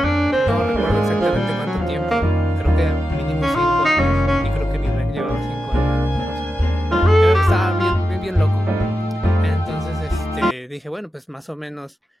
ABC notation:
X:1
M:4/4
L:1/8
Q:"Swing" 1/4=137
K:Bb
V:1 name="Saxophone section"
[DBc_a]8 | [EG_df]8- | [EG_df]8 | [DBc_a]8 |
[FAeg]8- | [FAeg]8 |]
V:2 name="Tenor saxophone"
D C B, G, _A, F, G, _G, | F, B, z4 z _D | F E _D D z4 | z6 z F |
A G F F z4 | z6 z F |]
V:3 name="Grand piano"
z3 [_A,B,CDF]3 z2 | z2 [G,B,_DEF] z [G,B,DEF] z3 | z2 [G,B,_DEF] z4 [_A,B,C=DG] | z2 [_A,B,CDF] z4 [G,=A,CEF] |
z2 [G,A,CEF] z4 [G,A,CEF] | z2 [G,A,CEF] z4 [G,A,CEG] |]
V:4 name="Hollow-body jazz guitar"
[B,,_A,CD] z [B,,A,CD] z [B,,A,CD] z [B,,A,CD] z | [E,G,_DF] z [E,G,DF] z [E,G,DF] z [E,G,DF] z | [E,G,_DF] z [E,G,DF] z [E,G,DF] z [E,G,DF] z | [B,,_A,CD] z [B,,A,CD] z [B,,A,CD] z [B,,A,CD] z |
[F,A,EG] z [F,A,EG] z [F,A,EG] z [F,A,EG] z | [F,A,EG] z [F,A,EG] z [F,A,EG] z [F,A,EG] z |]
V:5 name="Upright bass" clef=bass
F,, z (3G,, F,, D,, _A,, z B,,2 | E,,2 F,,2 E,,2 _D,,2 | B,,, z F,,,2 G,,,2 A,,, z | B,,,2 C,,2 D,,2 E,,2 |
F,,2 G,,2 F,, z G,,2 | A,,2 F,,2 E,,2 D,,2 |]